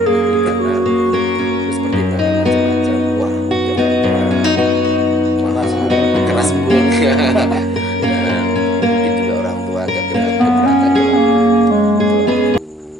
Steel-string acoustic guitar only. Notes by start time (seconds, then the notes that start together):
Already playing: F#2 C#4 A#4
0.06 A#3
0.33 C#4
0.86 A#3
1.13 A#3 C#4 A#4
1.39 C#4
1.92 F#2
2.19 D#4
2.45 B3 D#4 F#4
3.51 F#4
3.77 B3 D#4 F#4
4.03 F#2
4.31 C#4
4.44 D#4
4.57 B3 D#4 F#4
5.63 F#4
5.90 B3 D#4 F#4
6.16 F#2
6.43 C#4
6.70 A#3 C#4 A#4
7.76 A#4
8.02 A#3 C#4 A#4
8.29 F#2
8.55 C#4
8.82 A#3 C#4 A#4
9.88 A#4
10.14 A#3 C#4 A#4
10.41 F#2
10.68 C#4
10.95 C#4 G#4
12.00 G#4
12.27 B3 C#4 G#4
12.54 F#2